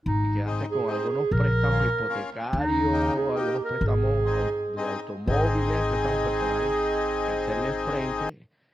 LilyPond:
<<
  \new Staff \with { instrumentName = "Clarinet" } { \time 3/4 \key aes \major \tempo 4 = 133 ees'4 r8 aes'8 aes'4 | bes'2~ bes'8 r8 | ees'4. aes'8 g'8 bes'8 | aes'2~ aes'8 r8 |
aes'2.~ | aes'2. | }
  \new Staff \with { instrumentName = "Accordion" } { \time 3/4 \key aes \major r4 <aes c' ees'>8 r8 <aes c' ees'>8 r8 | r4 <bes des' f'>8 r8 <bes des' f'>8 r8 | r4 <bes ees' g'>8 r8 <bes ees' g'>8 r8 | r4 <c' ees' aes'>8 r8 <c' ees' aes'>8 r8 |
<c' ees' aes'>2.~ | <c' ees' aes'>2. | }
  \new Staff \with { instrumentName = "Upright bass" } { \clef bass \time 3/4 \key aes \major aes,,2 r4 | bes,,2 r4 | ees,2 r4 | aes,,2 r4 |
aes,,2.~ | aes,,2. | }
>>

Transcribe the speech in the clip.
y quedaste con algunos préstamos hipotecarios, algunos préstamos de automóviles, préstamos personales que hacerle frente